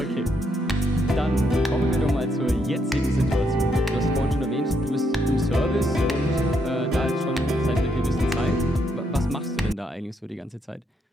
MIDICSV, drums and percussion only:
0, 0, Header, 1, 2, 480
1, 0, Start_track
1, 0, Key_signature, 0, "major"
1, 0, Tempo, 555556
1, 946, Time_signature, 4, 2, 24, 8
1, 8402, End_track
2, 0, Start_track
2, 0, Title_t, "Drums"
2, 226, Note_on_c, 9, 36, 56
2, 227, Note_on_c, 9, 69, 68
2, 228, Note_on_c, 9, 63, 53
2, 312, Note_off_c, 9, 36, 0
2, 313, Note_off_c, 9, 69, 0
2, 315, Note_off_c, 9, 63, 0
2, 362, Note_on_c, 9, 69, 42
2, 448, Note_off_c, 9, 69, 0
2, 466, Note_on_c, 9, 69, 32
2, 553, Note_off_c, 9, 69, 0
2, 601, Note_on_c, 9, 26, 72
2, 688, Note_off_c, 9, 26, 0
2, 707, Note_on_c, 9, 69, 70
2, 793, Note_off_c, 9, 69, 0
2, 835, Note_on_c, 9, 63, 78
2, 843, Note_on_c, 9, 69, 42
2, 921, Note_off_c, 9, 63, 0
2, 930, Note_off_c, 9, 69, 0
2, 946, Note_on_c, 9, 36, 107
2, 947, Note_on_c, 9, 77, 73
2, 948, Note_on_c, 9, 69, 34
2, 1033, Note_off_c, 9, 36, 0
2, 1033, Note_off_c, 9, 77, 0
2, 1034, Note_off_c, 9, 69, 0
2, 1188, Note_on_c, 9, 69, 76
2, 1190, Note_on_c, 9, 64, 70
2, 1274, Note_off_c, 9, 69, 0
2, 1276, Note_off_c, 9, 64, 0
2, 1322, Note_on_c, 9, 36, 92
2, 1325, Note_on_c, 9, 69, 43
2, 1409, Note_off_c, 9, 36, 0
2, 1412, Note_off_c, 9, 69, 0
2, 1428, Note_on_c, 9, 26, 75
2, 1428, Note_on_c, 9, 69, 32
2, 1514, Note_off_c, 9, 26, 0
2, 1515, Note_off_c, 9, 69, 0
2, 1571, Note_on_c, 9, 63, 85
2, 1657, Note_off_c, 9, 63, 0
2, 1668, Note_on_c, 9, 69, 72
2, 1754, Note_off_c, 9, 69, 0
2, 1803, Note_on_c, 9, 36, 108
2, 1803, Note_on_c, 9, 77, 58
2, 1804, Note_on_c, 9, 69, 42
2, 1889, Note_off_c, 9, 36, 0
2, 1890, Note_off_c, 9, 69, 0
2, 1890, Note_off_c, 9, 77, 0
2, 1909, Note_on_c, 9, 69, 31
2, 1995, Note_off_c, 9, 69, 0
2, 2147, Note_on_c, 9, 36, 56
2, 2148, Note_on_c, 9, 69, 78
2, 2154, Note_on_c, 9, 63, 53
2, 2234, Note_off_c, 9, 36, 0
2, 2235, Note_off_c, 9, 69, 0
2, 2241, Note_off_c, 9, 63, 0
2, 2284, Note_on_c, 9, 69, 41
2, 2370, Note_off_c, 9, 69, 0
2, 2387, Note_on_c, 9, 69, 33
2, 2474, Note_off_c, 9, 69, 0
2, 2522, Note_on_c, 9, 26, 73
2, 2609, Note_off_c, 9, 26, 0
2, 2627, Note_on_c, 9, 69, 73
2, 2713, Note_off_c, 9, 69, 0
2, 2764, Note_on_c, 9, 64, 77
2, 2764, Note_on_c, 9, 69, 44
2, 2770, Note_on_c, 9, 63, 84
2, 2851, Note_off_c, 9, 64, 0
2, 2851, Note_off_c, 9, 69, 0
2, 2856, Note_off_c, 9, 63, 0
2, 2867, Note_on_c, 9, 36, 112
2, 2868, Note_on_c, 9, 69, 33
2, 2868, Note_on_c, 9, 77, 71
2, 2954, Note_off_c, 9, 36, 0
2, 2954, Note_off_c, 9, 77, 0
2, 2955, Note_off_c, 9, 69, 0
2, 3110, Note_on_c, 9, 69, 79
2, 3111, Note_on_c, 9, 64, 74
2, 3196, Note_off_c, 9, 69, 0
2, 3198, Note_off_c, 9, 64, 0
2, 3243, Note_on_c, 9, 36, 96
2, 3245, Note_on_c, 9, 69, 44
2, 3330, Note_off_c, 9, 36, 0
2, 3331, Note_off_c, 9, 69, 0
2, 3348, Note_on_c, 9, 26, 78
2, 3349, Note_on_c, 9, 69, 32
2, 3434, Note_off_c, 9, 26, 0
2, 3435, Note_off_c, 9, 69, 0
2, 3488, Note_on_c, 9, 63, 94
2, 3574, Note_off_c, 9, 63, 0
2, 3589, Note_on_c, 9, 69, 74
2, 3675, Note_off_c, 9, 69, 0
2, 3724, Note_on_c, 9, 36, 102
2, 3724, Note_on_c, 9, 69, 43
2, 3810, Note_off_c, 9, 36, 0
2, 3811, Note_off_c, 9, 69, 0
2, 3828, Note_on_c, 9, 69, 30
2, 3915, Note_off_c, 9, 69, 0
2, 4066, Note_on_c, 9, 63, 66
2, 4068, Note_on_c, 9, 36, 55
2, 4070, Note_on_c, 9, 69, 76
2, 4153, Note_off_c, 9, 63, 0
2, 4155, Note_off_c, 9, 36, 0
2, 4156, Note_off_c, 9, 69, 0
2, 4206, Note_on_c, 9, 69, 47
2, 4293, Note_off_c, 9, 69, 0
2, 4309, Note_on_c, 9, 69, 35
2, 4396, Note_off_c, 9, 69, 0
2, 4444, Note_on_c, 9, 26, 70
2, 4531, Note_off_c, 9, 26, 0
2, 4550, Note_on_c, 9, 69, 73
2, 4636, Note_off_c, 9, 69, 0
2, 4680, Note_on_c, 9, 63, 87
2, 4685, Note_on_c, 9, 69, 45
2, 4766, Note_off_c, 9, 63, 0
2, 4772, Note_off_c, 9, 69, 0
2, 4787, Note_on_c, 9, 36, 114
2, 4789, Note_on_c, 9, 77, 70
2, 4790, Note_on_c, 9, 69, 34
2, 4874, Note_off_c, 9, 36, 0
2, 4875, Note_off_c, 9, 77, 0
2, 4876, Note_off_c, 9, 69, 0
2, 5024, Note_on_c, 9, 64, 66
2, 5027, Note_on_c, 9, 69, 76
2, 5110, Note_off_c, 9, 64, 0
2, 5113, Note_off_c, 9, 69, 0
2, 5163, Note_on_c, 9, 36, 93
2, 5164, Note_on_c, 9, 69, 42
2, 5249, Note_off_c, 9, 36, 0
2, 5250, Note_off_c, 9, 69, 0
2, 5268, Note_on_c, 9, 26, 74
2, 5269, Note_on_c, 9, 69, 33
2, 5355, Note_off_c, 9, 26, 0
2, 5355, Note_off_c, 9, 69, 0
2, 5408, Note_on_c, 9, 63, 85
2, 5494, Note_off_c, 9, 63, 0
2, 5509, Note_on_c, 9, 69, 74
2, 5595, Note_off_c, 9, 69, 0
2, 5643, Note_on_c, 9, 36, 101
2, 5644, Note_on_c, 9, 77, 53
2, 5645, Note_on_c, 9, 69, 40
2, 5729, Note_off_c, 9, 36, 0
2, 5731, Note_off_c, 9, 69, 0
2, 5731, Note_off_c, 9, 77, 0
2, 5749, Note_on_c, 9, 69, 31
2, 5835, Note_off_c, 9, 69, 0
2, 5987, Note_on_c, 9, 36, 59
2, 5989, Note_on_c, 9, 69, 70
2, 5990, Note_on_c, 9, 63, 59
2, 6073, Note_off_c, 9, 36, 0
2, 6075, Note_off_c, 9, 69, 0
2, 6076, Note_off_c, 9, 63, 0
2, 6123, Note_on_c, 9, 69, 44
2, 6209, Note_off_c, 9, 69, 0
2, 6228, Note_on_c, 9, 69, 32
2, 6314, Note_off_c, 9, 69, 0
2, 6364, Note_on_c, 9, 26, 71
2, 6450, Note_off_c, 9, 26, 0
2, 6469, Note_on_c, 9, 69, 74
2, 6556, Note_off_c, 9, 69, 0
2, 6606, Note_on_c, 9, 63, 86
2, 6606, Note_on_c, 9, 69, 44
2, 6608, Note_on_c, 9, 64, 76
2, 6692, Note_off_c, 9, 69, 0
2, 6693, Note_off_c, 9, 63, 0
2, 6695, Note_off_c, 9, 64, 0
2, 6707, Note_on_c, 9, 36, 112
2, 6711, Note_on_c, 9, 69, 31
2, 6711, Note_on_c, 9, 77, 67
2, 6794, Note_off_c, 9, 36, 0
2, 6797, Note_off_c, 9, 77, 0
2, 6798, Note_off_c, 9, 69, 0
2, 6946, Note_on_c, 9, 64, 69
2, 6950, Note_on_c, 9, 69, 70
2, 7032, Note_off_c, 9, 64, 0
2, 7037, Note_off_c, 9, 69, 0
2, 7083, Note_on_c, 9, 36, 91
2, 7086, Note_on_c, 9, 69, 41
2, 7170, Note_off_c, 9, 36, 0
2, 7172, Note_off_c, 9, 69, 0
2, 7190, Note_on_c, 9, 26, 72
2, 7191, Note_on_c, 9, 69, 31
2, 7276, Note_off_c, 9, 26, 0
2, 7277, Note_off_c, 9, 69, 0
2, 7325, Note_on_c, 9, 63, 91
2, 7411, Note_off_c, 9, 63, 0
2, 7429, Note_on_c, 9, 69, 69
2, 7515, Note_off_c, 9, 69, 0
2, 7563, Note_on_c, 9, 36, 97
2, 7566, Note_on_c, 9, 69, 40
2, 7650, Note_off_c, 9, 36, 0
2, 7652, Note_off_c, 9, 69, 0
2, 7670, Note_on_c, 9, 69, 31
2, 7756, Note_off_c, 9, 69, 0
2, 7908, Note_on_c, 9, 36, 55
2, 7908, Note_on_c, 9, 69, 73
2, 7914, Note_on_c, 9, 63, 64
2, 7994, Note_off_c, 9, 36, 0
2, 7994, Note_off_c, 9, 69, 0
2, 8000, Note_off_c, 9, 63, 0
2, 8045, Note_on_c, 9, 69, 45
2, 8131, Note_off_c, 9, 69, 0
2, 8151, Note_on_c, 9, 69, 33
2, 8237, Note_off_c, 9, 69, 0
2, 8284, Note_on_c, 9, 26, 68
2, 8371, Note_off_c, 9, 26, 0
2, 8402, End_track
0, 0, End_of_file